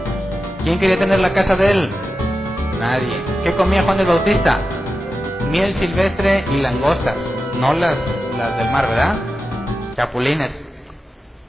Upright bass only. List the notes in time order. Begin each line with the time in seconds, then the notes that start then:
0.06 G1
0.44 G1
0.59 D2
0.97 G2
1.13 C2
1.50 C2
1.66 G2
2.04 C2
2.19 D2
2.57 D2
2.73 A1
3.11 D3
3.26 D2
3.65 D2
3.80 A1
4.18 D2
4.34 G1
4.71 G1
4.87 D2
5.25 G2
5.40 G1
5.66 F2
5.94 E2
6.19 D2
6.47 C2
6.85 C2
7.01 G2
7.38 C3
7.54 C2
7.91 C2
8.07 G2
8.45 B1
8.61 E2
8.98 E2
9.13 A#2
9.51 A#1
9.67 A1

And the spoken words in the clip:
¿Quién quería tener la casa de él? Nadie. ¿Qué comía Juan el Bautista? Miel silvestre y langostas, no las, las del mar, ¿verdad? Chapulines.